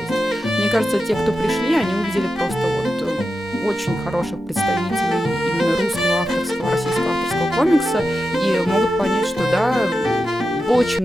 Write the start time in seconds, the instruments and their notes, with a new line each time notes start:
0.09 upright piano F3 A3 D4, fiddle C5
0.32 fiddle A#4
0.44 upright piano A2, fiddle D5
0.75 upright piano E3 A3 C4, fiddle A#4
0.80 fiddle C5
1.00 fiddle A#4
1.13 upright piano E2, fiddle A4
1.35 fiddle A4
1.46 upright piano E3 A3 C4, fiddle E4
1.81 upright piano F2, fiddle F4
2.03 fiddle E4
2.15 upright piano F3 A3 C4, fiddle F4
2.37 fiddle G4
2.49 upright piano C2, fiddle A4
2.84 upright piano F3 A3 C4, fiddle C5
3.06 fiddle C5
3.18 upright piano G2, fiddle A#4
3.53 upright piano G3 A#3 D4
3.87 upright piano D2
4.21 upright piano G3 A#3 D4
4.55 upright piano G2, flute G4, fiddle G4
4.77 flute F4, fiddle F4
4.90 upright piano G3 A3 A#3, flute G4, fiddle G4
5.06 flute A#4
5.11 fiddle A4, flute A4
5.24 upright piano D2, flute A#4, fiddle A#4
5.58 upright piano G3 A3 A#3, flute C5, fiddle C5
5.81 fiddle A#4, flute A#4
5.94 upright piano F2, flute D5, fiddle D5
6.27 upright piano F3 A3 C4, fiddle C5, flute C5
6.48 fiddle A#4, flute A#4
6.61 upright piano C2, fiddle A4, flute A4
6.82 flute A4, fiddle A4
6.96 upright piano F3 A3 C4, flute F4, fiddle F4
7.30 upright piano E2, flute G4, fiddle G4
7.51 flute F4, fiddle F4
7.64 upright piano E3 C4 D4, flute G4, fiddle G4
7.85 flute A4, fiddle A4
7.98 upright piano E2, flute A#4, fiddle A#4
8.33 upright piano E3 C4 D4, flute C5, fiddle C5
8.54 flute A#4, fiddle A#4
8.66 upright piano F2, fiddle A4, flute A4
9.01 upright piano F3 A3 C4, flute A4, fiddle A4
9.22 flute C5, fiddle C5
9.36 upright piano C2, fiddle C5, flute C5
9.57 fiddle A4
9.70 upright piano F3 A3 C4, flute C5, fiddle C5
9.92 fiddle A4
10.05 upright piano A#2, fiddle G4, flute G4
10.26 flute F4, fiddle F4
10.39 upright piano F3 A#3 D4, flute G4, fiddle G4
10.61 fiddle A4, flute A4
10.73 upright piano F2, flute A#4, fiddle A#4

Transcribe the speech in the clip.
есть, мне кажется, те, кто пришли, они увидели просто вот очень хороших представителей именно русского авторского, российского авторского комикса, и могут понять, что да, очень